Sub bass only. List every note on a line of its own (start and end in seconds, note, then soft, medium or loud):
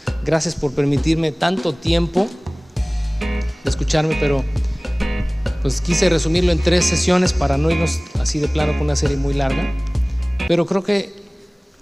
2.77 3.19 G#1 loud
3.23 3.49 A#1 medium
3.68 3.94 G#1 loud
4.13 4.55 G#1 medium
4.86 5.01 A#1 loud
5.03 5.44 G#1 medium
5.47 6.32 G#1 medium
6.37 6.78 C#2 loud
6.83 7.08 D#2 medium
7.27 7.53 C#2 medium
7.56 7.71 C#2 medium
7.73 7.98 D#2 medium
8.45 8.60 C#2 medium
8.62 9.03 C#2 medium
9.06 9.91 G#1 medium
9.96 10.38 B1 medium
10.41 10.48 C#2 medium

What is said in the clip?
Gracias por permitirme tanto tiempo de escucharme, pero pues quise resumirlo en tres sesiones para no irnos así de plano con una serie muy larga. Pero creo que